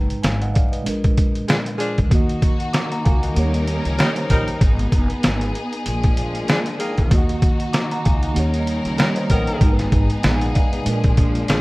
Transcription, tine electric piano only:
0.00 0.82 G#2 medium
0.00 0.83 G#3 medium
0.00 0.85 D#4 medium
0.00 0.28 B4 medium
0.23 0.40 F5 medium
0.23 0.40 G#5 medium
0.42 0.55 D#5 medium
0.42 0.54 F#5 medium
0.54 0.71 D5 medium
0.54 0.71 F5 medium
0.72 1.02 B4 medium
0.72 1.02 D#5 medium
0.82 2.06 A#2 medium
0.82 2.08 G#3 medium
0.87 2.09 D4 medium
0.87 2.10 A#4 medium
2.08 3.30 D#3 medium
2.08 3.33 A#3 medium
2.13 3.34 F#4 medium
2.13 2.44 D#5 medium
2.73 2.90 A#5 medium
2.73 2.90 D6 medium
2.92 3.05 F#5 medium
2.92 3.05 A#5 medium
3.04 3.22 F5 medium
3.04 3.21 G#5 medium
3.23 3.53 D#5 medium
3.23 3.52 F#5 medium
3.32 4.56 D#3 medium
3.32 4.58 A#3 medium
3.36 4.59 G4 medium
3.36 3.97 C#5 medium
3.98 4.15 A#4 medium
3.98 4.15 C#5 medium
4.16 4.30 C5 medium
4.16 4.29 D#5 medium
4.32 4.48 D#5 medium
4.32 4.47 G5 medium
4.47 4.61 G5 medium
4.47 4.60 A#5 medium
7.08 8.30 D#3 medium
7.08 8.33 A#3 medium
7.13 8.34 F#4 medium
7.13 7.44 D#5 medium
7.73 7.90 A#5 medium
7.73 7.90 D6 medium
7.92 8.05 F#5 medium
7.92 8.05 A#5 medium
8.04 8.21 F5 medium
8.04 8.21 G#5 medium
8.23 8.53 D#5 medium
8.23 8.52 F#5 medium
8.32 9.56 D#3 medium
8.32 9.58 A#3 medium
8.37 9.59 G4 medium
8.37 8.97 C#5 medium
8.98 9.15 A#4 medium
8.98 9.15 C#5 medium
9.16 9.30 C5 medium
9.16 9.29 D#5 medium
9.32 9.48 D#5 medium
9.32 9.47 G5 medium
9.48 9.78 G5 medium
9.48 9.77 A#5 medium
9.58 10.82 G#2 medium
9.58 10.83 G#3 medium
9.63 10.85 D#4 medium
9.63 9.71 A#4 medium
9.72 10.28 B4 medium
10.23 10.40 F5 medium
10.23 10.40 G#5 medium
10.42 10.55 D#5 medium
10.42 10.54 F#5 medium
10.54 10.71 D5 medium
10.54 10.71 F5 medium
10.72 11.02 B4 medium
10.72 11.02 D#5 medium
10.82 11.60 A#2 medium
10.82 11.60 G#3 medium
10.87 11.60 D4 medium
10.87 11.60 A#4 medium

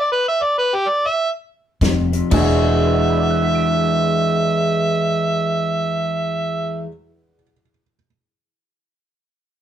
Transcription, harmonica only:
0.00 0.12 D5 medium
0.12 0.26 B4 medium
0.28 0.44 E5 loud
0.42 0.56 D5 medium
0.58 0.76 B4 medium
0.75 0.90 G4 medium
0.88 1.08 D5 medium
1.07 1.29 E5 loud
2.33 6.84 E5 medium

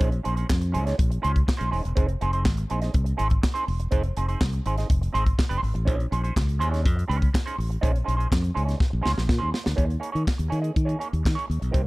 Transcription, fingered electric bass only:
0.01 0.18 A#1 loud
0.26 0.43 A#1 medium
0.50 0.76 F2 medium
0.75 0.92 C#2 medium
0.99 1.17 A#1 medium
1.25 1.42 C#2 medium
1.61 1.69 A#1 medium
1.73 1.81 D#1 loud
1.85 1.94 E1 medium
1.97 2.15 F1 medium
2.22 2.46 F1 loud
2.46 2.63 G#1 medium
2.71 2.88 A#1 medium
2.95 3.12 C2 loud
3.20 3.37 G#1 loud
3.68 3.85 E1 loud
3.93 4.10 F1 loud
4.17 4.34 F1 loud
4.41 4.59 C2 medium
4.66 4.83 G#1 medium
4.90 5.08 F1 loud
5.14 5.32 G#1 loud
5.51 5.60 F1 medium
5.63 5.72 G#1 medium
5.75 5.88 A1 medium
5.88 6.05 A#1 loud
6.12 6.29 A#1 loud
6.37 6.61 C#2 loud
6.61 6.86 D#2 medium
6.86 7.03 F2 loud
7.09 7.27 C#2 loud
7.58 7.76 A1 medium
7.83 8.01 A#1 loud
8.08 8.25 A#1 loud
8.32 8.50 F2 loud
8.56 8.74 C#2 medium
8.93 9.02 A#1 medium
9.05 9.14 C#2 medium
9.18 9.26 A#1 medium
9.29 9.38 A#2 loud
9.42 9.51 D#2 medium
9.67 9.75 D2 medium
9.78 9.96 D#2 loud
10.15 10.24 D#3 medium
10.39 10.48 D#2 medium
10.52 10.69 D#3 medium
10.77 10.94 D#3 loud
11.13 11.22 D#2 medium
11.26 11.34 D#3 loud
11.50 11.58 D#2 loud
11.62 11.71 B1 medium
11.75 11.86 C2 loud

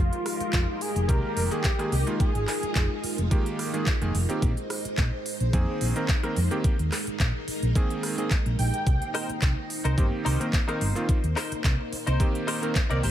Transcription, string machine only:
0.00 8.83 G#3 medium
0.00 4.38 D#4 medium
0.00 2.18 G4 medium
0.00 4.38 A#4 medium
2.20 4.40 F4 medium
4.42 12.99 D#4 medium
4.42 6.62 C5 medium
6.64 8.84 A#4 medium
8.86 13.10 A#3 medium
8.86 13.10 C5 medium
13.03 13.10 G4 medium

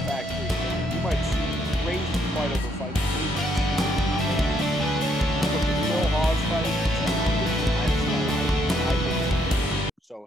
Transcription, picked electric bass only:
0.30 0.49 E1 medium
0.50 0.69 A1 medium
0.70 0.90 E1 medium
0.92 1.10 E1 medium
1.12 1.31 E1 medium
1.32 1.70 D2 medium
1.73 2.11 E1 medium
2.14 2.52 A#1 medium
2.96 3.14 G1 loud
3.16 3.34 G1 medium
3.35 3.54 G1 medium
3.57 3.75 G1 medium
3.77 3.96 G1 loud
3.98 4.17 G1 loud
4.18 4.36 G1 medium
4.39 4.57 D2 medium
4.59 4.77 D2 loud
4.79 4.97 D2 medium
5.00 5.18 D2 medium
5.21 5.39 D2 medium
5.41 5.59 D2 loud
5.62 5.80 D2 loud
5.83 6.01 A2 medium
6.04 6.22 G#1 medium
6.23 6.42 A1 loud
6.43 6.62 A1 medium
6.64 6.82 A1 medium
6.86 7.03 A1 medium
7.04 7.23 A1 loud
7.26 7.44 A1 loud
7.46 7.64 A1 loud
7.67 7.85 A1 medium
7.88 8.06 D2 loud
8.07 8.26 D2 medium
8.28 8.46 D2 medium
8.49 8.67 D2 medium
8.69 8.87 E1 loud
8.90 9.08 E1 medium
9.10 9.28 B1 medium
9.30 9.49 E1 medium
9.52 9.70 G1 loud
9.71 9.89 G1 medium

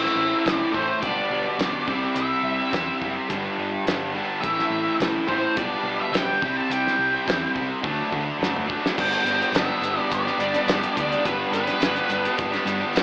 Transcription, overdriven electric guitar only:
0.00 0.71 A2 medium
0.00 0.72 E3 medium
0.00 0.71 A3 loud
0.72 1.01 A2 medium
0.72 1.00 E3 medium
0.72 1.00 A3 medium
1.00 1.85 G2 medium
1.00 1.86 D3 medium
1.00 1.86 G3 loud
1.87 2.70 C3 medium
1.87 2.71 G3 medium
1.87 2.72 C4 medium
2.71 3.27 C3 medium
2.71 3.28 G3 medium
2.71 3.29 C4 medium
3.27 4.12 G2 medium
3.27 4.13 D3 loud
3.27 4.12 G3 loud
4.14 4.43 G2 medium
4.14 4.41 D3 medium
4.14 4.41 G3 medium
4.42 5.26 A2 medium
4.42 5.26 E3 loud
4.42 5.25 A3 medium
5.27 5.55 A2 medium
5.27 5.55 E3 medium
5.27 5.54 A3 medium
5.56 6.39 G2 medium
5.56 6.41 D3 loud
5.56 6.41 G3 loud
6.41 7.25 C3 medium
6.41 7.26 G3 medium
6.41 7.26 C4 medium
7.26 7.81 C3 medium
7.26 7.82 G3 medium
7.26 7.83 C4 medium
7.83 8.67 D3 medium
7.83 8.67 A3 loud
7.83 8.66 D4 loud
8.68 8.97 D3 medium
8.68 8.96 A3 medium
8.68 8.95 D4 medium
8.97 9.53 G2 medium
8.97 9.24 D3 medium
8.97 9.25 G3 medium
8.97 9.27 B3 loud
8.97 9.27 D4 loud
9.25 9.53 D3 medium
9.25 9.55 G3 medium
9.25 9.56 B3 medium
9.25 9.56 D4 medium
9.54 10.67 G2 medium
9.54 9.82 D3 medium
9.54 9.72 G3 medium
9.54 9.71 B3 loud
9.54 9.69 D4 medium
9.69 9.84 G3 medium
9.69 9.85 B3 medium
9.69 9.86 D4 medium
9.84 10.26 D3 medium
9.84 10.00 G3 medium
9.84 9.98 B3 medium
9.84 9.96 D4 medium
9.97 10.28 G3 medium
9.97 10.26 B3 medium
9.97 10.25 D4 medium
10.26 10.41 G3 medium
10.26 10.41 B3 medium
10.26 10.42 D4 medium
10.40 10.68 D3 medium
10.40 10.57 G3 medium
10.40 10.55 B3 medium
10.40 10.53 D4 medium
10.54 10.70 G3 medium
10.54 10.69 B3 medium
10.54 10.70 D4 medium
10.68 11.23 G2 medium
10.68 10.96 D3 medium
10.68 10.98 G3 medium
10.68 10.98 B3 medium
10.68 10.99 D4 loud
10.97 11.24 D3 medium
10.97 11.13 G3 medium
10.97 11.11 B3 medium
10.97 11.10 D4 medium
11.11 11.26 G3 medium
11.11 11.26 B3 medium
11.11 11.26 D4 medium
11.25 11.79 G2 loud
11.25 11.52 D3 loud
11.25 11.53 G3 loud
11.25 11.54 B3 medium
11.25 11.55 D4 loud
11.53 11.81 D3 medium
11.53 11.82 G3 medium
11.53 11.82 B3 medium
11.53 11.83 D4 medium
11.81 12.23 G2 medium
11.81 12.08 D3 medium
11.81 11.96 G3 loud
11.81 11.95 B3 medium
11.81 11.93 D4 loud
11.95 12.10 G3 medium
11.95 12.10 B3 medium
11.95 12.11 D4 medium
12.09 12.52 D3 medium
12.09 12.27 G3 medium
12.09 12.25 B3 medium
12.09 12.23 D4 medium
12.24 12.54 G3 medium
12.24 12.52 B3 medium
12.24 12.50 D4 medium
12.51 12.66 G3 medium
12.51 12.66 B3 medium
12.51 12.67 D4 medium
12.65 12.93 D3 medium
12.65 12.83 G3 medium
12.65 12.81 B3 medium
12.65 12.79 D4 medium
12.80 12.95 G3 medium
12.80 12.95 B3 medium
12.80 12.95 D4 medium
12.94 13.03 G2 medium
12.94 13.03 D3 medium
12.94 13.03 G3 loud
12.94 13.03 B3 loud
12.94 13.03 D4 loud

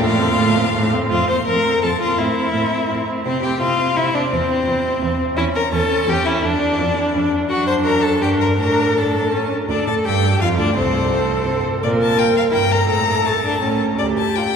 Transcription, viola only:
0.01 0.20 A3 medium
0.18 0.39 C4 soft
0.38 0.59 A3 soft
0.57 0.73 C4 soft
0.74 0.95 A3 soft
0.94 1.11 C4 soft
1.12 1.29 C4 soft
1.30 1.47 C4 soft
1.48 1.65 C4 soft
1.66 1.83 C4 soft
1.83 2.01 C4 soft
2.01 2.18 C4 soft
2.19 2.36 C4 soft
2.38 2.53 C4 soft
2.54 2.72 C4 soft
2.73 2.90 C4 soft
2.91 3.08 C4 soft
3.08 3.25 C4 soft
3.26 3.42 C4 soft
3.43 3.59 C4 soft
3.60 3.78 C4 soft
3.79 3.96 C4 soft
3.97 4.14 C4 soft
4.14 4.31 C4 soft
4.32 4.48 C4 soft
4.49 4.65 C4 soft
4.66 4.84 C4 soft
4.84 5.01 C4 soft
5.01 5.18 C4 soft
5.18 5.36 C4 soft
5.37 5.53 C#4 soft
5.54 5.72 C#4 soft
5.73 5.89 C#4 soft
5.90 6.07 C#4 soft
6.08 6.25 C#4 soft
6.26 6.42 C#4 soft
6.43 6.61 D4 medium
6.61 6.77 D4 soft
6.78 6.95 D4 soft
6.96 7.14 D4 soft
7.15 7.32 D4 soft
7.33 7.50 D4 soft
7.51 8.18 D4 soft
8.23 8.58 D4 soft
8.59 8.95 D4 soft
8.96 9.32 D4 soft
9.32 9.50 C#4 soft
9.69 10.42 A4 soft
10.41 10.76 F4 soft
10.77 11.11 A4 medium
11.12 11.81 A4 medium
11.82 12.51 A#4 medium
12.52 12.88 A#4 medium
12.89 13.79 A4 soft
13.98 14.56 G4 medium

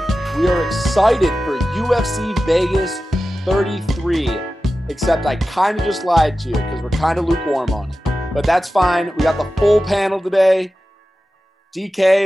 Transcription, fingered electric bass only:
0.10 0.67 G#1 medium
0.72 0.84 A1 medium
0.86 1.44 B1 medium
1.61 1.95 F#1 loud
2.00 2.21 G#1 medium
2.38 2.72 G#1 medium
3.13 3.47 F#2 loud
3.52 3.86 G#2 medium
3.90 4.24 C#2 medium
4.65 4.87 B1 loud
5.04 5.25 A1 medium
5.28 5.39 A1 medium
6.17 6.51 G#1 loud
6.55 6.89 B1 medium
6.93 7.27 D#2 medium
7.69 7.91 C#2 medium
8.07 8.28 B1 medium
8.31 8.43 B1 medium
9.20 9.45 F#1 medium
9.58 9.93 F#1 medium

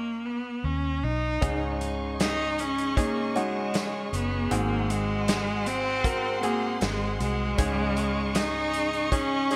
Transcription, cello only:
0.00 0.27 A#3 medium
0.26 0.66 B3 medium
0.64 1.06 C#4 medium
1.04 1.82 D#4 medium
2.21 2.61 D#4 medium
2.60 3.00 C#4 medium
2.98 3.38 A#3 medium
3.36 4.13 G#3 medium
4.14 4.53 B3 medium
4.52 4.92 A#3 medium
4.90 5.68 G#3 medium
5.67 6.43 C4 loud
6.43 6.79 A#3 medium
6.82 7.17 G#3 medium
7.21 8.38 G#3 loud
8.36 9.14 D#4 loud
9.13 9.55 C#4 loud

